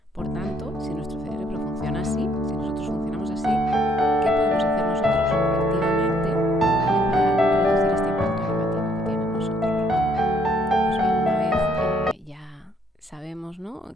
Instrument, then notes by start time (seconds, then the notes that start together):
grand piano
0.18 D2
0.46 A3 F#4
0.74 D4 F#4
1.02 D4 F#4
1.28 A3 F#4
1.55 D4 F#4
1.80 D2
2.06 A3 F#4
2.33 D4 F#4
2.59 D4 F#4
2.87 A3 F#4
3.17 D4 F#4
3.44 D2 F#5
3.73 A3 A4 G5
3.98 D4 A4 F#5
4.26 D4 A4 E5
4.51 A3 A4 D5
4.79 D4 A4
5.04 C#2 E5
5.31 E3 A4 C#5
5.58 E4 A4
5.82 E4 A4
6.10 E3 A4
6.35 E4 A4
6.61 B1 A5
6.87 G3 G4 G5
7.13 D4 G4 F#5
7.38 D4 G4 E5
7.65 G3 G4 D5
7.93 D4 G4
8.18 A1 C#5
8.48 E3 A4
8.77 A3 A4
9.06 A3 A4
9.34 E3 A4
9.62 A3 A4 E5
9.90 D2 F#5
10.18 F#3 A4 G5
10.45 A3 A4 A5
10.71 A3 A4 G5
10.99 F#3 A4 F#5
11.26 A3 A4 E5
11.52 D#2 D#5
11.78 F#3 A4 C#5
12.07 B3 D#5